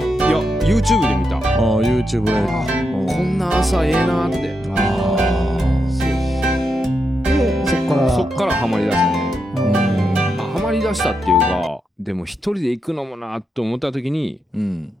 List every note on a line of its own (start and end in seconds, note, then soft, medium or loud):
0.00 0.13 B1 medium
0.00 0.19 D4 medium
0.00 0.19 F#4 medium
0.00 0.05 B4 medium
0.19 0.55 A1 medium
0.19 0.59 D3 medium
0.19 0.59 A3 medium
0.19 0.30 A3 loud
0.19 0.59 D4 medium
0.19 0.30 F#4 loud
0.19 0.60 F#4 medium
0.19 0.44 C5 medium
0.19 0.30 D5 loud
0.19 0.30 A5 loud
0.41 0.61 D5 medium
0.60 0.93 G1 medium
0.60 1.02 G2 medium
0.60 0.82 B4 loud
0.83 1.24 A4 medium
1.02 1.38 C2 medium
1.02 1.42 F2 medium
1.02 1.12 B3 medium
1.02 1.13 G4 loud
1.02 1.13 D5 loud
1.02 1.13 G5 loud
1.24 1.44 B4 loud
1.41 1.79 B1 medium
1.41 1.84 G2 medium
1.41 1.54 B3 loud
1.41 1.54 G4 loud
1.41 1.83 D5 medium
1.41 1.55 D5 medium
1.45 1.55 G5 loud
1.83 2.82 A1 medium
1.83 2.65 A2 medium
1.83 2.45 G5 loud
2.26 2.67 B2 medium
2.26 2.37 A3 medium
2.26 2.37 E4 medium
2.26 2.37 C5 medium
2.26 2.37 A5 medium
2.48 2.65 F5 loud
2.66 3.08 C3 medium
2.66 2.78 A3 medium
2.66 2.78 E4 loud
2.66 2.79 C5 loud
2.66 3.06 E5 loud
2.66 2.79 A5 loud
3.08 3.42 D2 medium
3.08 3.50 D3 medium
3.08 3.76 F#5 loud
3.50 3.87 B1 medium
3.50 3.91 D3 medium
3.50 3.92 A3 medium
3.50 3.61 C4 medium
3.50 3.92 C4 medium
3.50 3.61 F#4 medium
3.50 3.92 F#4 medium
3.50 3.61 D5 loud
3.50 3.62 A5 loud
3.73 3.93 E5 medium
3.91 4.28 A1 medium
3.91 4.33 D3 medium
3.91 4.33 A3 medium
3.91 4.03 C4 loud
3.91 4.33 C4 loud
3.91 4.03 F#4 loud
3.91 4.33 F#4 medium
3.91 4.35 C5 medium
3.91 4.03 D5 loud
3.91 4.03 A5 loud
4.32 4.66 G1 medium
4.32 4.76 G3 medium
4.32 4.94 E5 loud
4.76 5.11 A1 medium
4.76 5.16 G3 medium
4.76 4.86 B3 medium
4.76 5.16 B3 medium
4.76 4.86 F4 medium
4.76 5.17 F4 loud
4.76 4.87 B4 loud
4.76 4.87 G5 loud
4.98 5.18 D5 medium
5.17 5.53 B1 medium
5.17 5.58 G3 medium
5.17 5.28 B3 medium
5.17 5.58 B3 medium
5.17 5.28 F4 medium
5.17 5.58 F4 loud
5.17 5.56 B4 medium
5.17 5.28 B4 medium
5.17 5.28 G5 loud
5.58 6.56 C2 medium
5.58 6.39 C3 medium
5.58 6.38 C5 medium
6.00 6.41 E3 medium
6.00 6.41 G3 medium
6.00 6.10 C4 medium
6.00 6.41 C4 medium
6.00 6.11 E4 medium
6.00 6.41 E4 loud
6.00 6.11 C5 medium
6.00 6.11 G5 medium
6.42 6.82 E3 medium
6.42 6.82 G3 medium
6.42 6.52 C4 medium
6.42 6.83 C4 medium
6.42 6.53 E4 loud
6.42 6.83 E4 loud
6.42 6.53 C5 loud
6.42 6.53 G5 loud
6.84 7.16 C2 medium
6.84 7.63 C3 medium
7.24 7.61 D2 medium
7.24 7.65 E3 medium
7.24 7.65 G3 medium
7.24 7.35 C4 medium
7.24 7.65 C4 loud
7.24 7.35 E4 medium
7.24 7.66 E4 medium
7.24 7.35 C5 loud
7.24 7.48 D5 medium
7.24 7.36 G5 medium
7.48 7.66 B4 medium
7.66 8.02 E2 medium
7.66 8.07 E3 medium
7.66 8.07 G3 medium
7.66 7.77 C4 loud
7.66 8.07 C4 medium
7.66 7.77 E4 medium
7.66 8.07 E4 medium
7.66 7.77 C5 loud
7.66 7.90 C5 medium
7.66 7.77 G5 loud
7.90 8.09 D5 medium
8.08 8.40 F2 medium
8.08 8.88 F2 medium
8.08 8.31 E5 medium
8.31 8.49 C5 medium
8.49 8.86 E2 medium
8.49 8.90 A3 medium
8.49 8.60 C4 medium
8.49 8.90 C4 medium
8.49 8.60 F4 medium
8.49 8.91 F4 loud
8.49 8.72 G#4 medium
8.49 8.60 C5 loud
8.49 8.60 A5 medium
8.73 8.91 B4 loud
8.91 9.27 F2 medium
8.91 9.31 F3 medium
8.91 9.31 A3 medium
8.91 9.01 C4 medium
8.91 9.31 C4 medium
8.91 9.01 F4 medium
8.91 9.32 F4 loud
8.91 9.15 A4 medium
8.91 9.02 C5 medium
8.91 9.02 A5 loud
9.14 9.32 C5 loud
9.32 10.12 G2 medium
9.32 10.29 G2 loud
9.32 9.55 B4 medium
9.56 9.67 D5 loud
9.74 10.14 D3 medium
9.74 10.14 G3 medium
9.74 9.84 B3 medium
9.74 10.15 B3 medium
9.74 9.84 G4 medium
9.74 10.15 G4 medium
9.74 9.85 D5 medium
9.74 9.85 G5 medium
9.98 10.16 C5 medium
10.15 10.55 D3 medium
10.15 10.55 G3 medium
10.15 10.26 B3 medium
10.15 10.56 B3 medium
10.15 10.26 G4 loud
10.15 10.56 G4 medium
10.15 10.38 B4 medium
10.15 10.26 D5 loud
10.15 10.26 G5 loud
10.38 10.56 C5 medium
10.56 11.54 D2 medium
10.56 11.37 D3 medium
10.56 10.79 D5 medium
10.80 10.98 C5 medium
10.98 11.38 A2 medium
10.98 11.09 B3 medium
10.98 11.09 G4 medium
10.98 11.21 B4 medium
10.98 11.09 D5 medium
10.98 11.09 G5 loud
11.22 11.40 A4 medium
11.40 11.67 B2 medium
11.40 11.50 B3 loud
11.40 11.51 G4 loud
11.40 11.63 B4 medium
11.40 11.51 D5 medium
11.40 11.51 G5 loud
11.63 11.67 C5 medium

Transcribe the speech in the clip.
いや、YouTube で見た。ああ、YouTube で。あうんこんな朝ええなって。ああ。そうそう。で、そっから、そっからハマり出したね。う。うんん。あ、ハマり出したっていうか、でも一人で行くのもなって思った時に、うん。